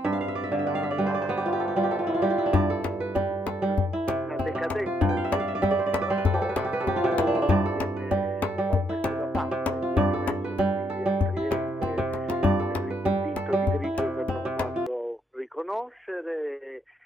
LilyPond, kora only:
<<
  \new Staff \with { instrumentName = "Kora" } { \time 4/4 \key g \mixolydian \tempo 4 = 97 << { e''32 f''32 f''32 e''32 d''32 e''32 f''32 e''32 d''32 f''32 e''32 d''32 b'32 c''32 d''32 c''32 b'32 g'32 f'32 g'32 a'32 g'32 f'32 g'32 a'32 f'32 e'32 f'32 g'32 f'32 e'32 d'32~ | d'32 r2. r8. r32 | r32 g''32 f''32 e''32 d''32 f''32 e''32 d''32 e''32 d''32 c''32 d''32 e''32 d''32 c''32 b'32 a'32 g'32 a'32 b'32 a'32 g'32 b'32 a'32 g'32 f'32 g'32 f'32 e'32 d'32 c'32 d'32~ | d'32 r2. r8. r32 |
r1 | r1 | } \\ { c'16 r2. r8. | d''16 a'8 b'8. a'8. e'8. c'8. f'16~ | f'16 r2. r8. | d''16 a'8 b'8. a'8. e'8. c'8. f'16 |
d''16 a'8 b'8. a'8. e'8. c'8. f'16 | d''16 a'8 b'8. a'8. e'8. c'8. f'16 | } >> }
  \new Staff \with { instrumentName = "Kora" } { \clef bass \time 4/4 \key g \mixolydian g,8 r16 d8 r16 g8 b8 r16 g8 r16 g8 | g,8 r8 g8 r16 g16 r8 c8 r16 c8 r16 | g,8 r8 g8 r16 g16 r8 c8 r16 c8 r16 | g,8 r8 g8 r16 g16 r8 c8 r16 c8 r16 |
g,8 r8 g8 r16 g16 r8 c8 r16 c8 r16 | g,8 r8 g8 r16 g16 r8 c8 r16 c8 r16 | }
>>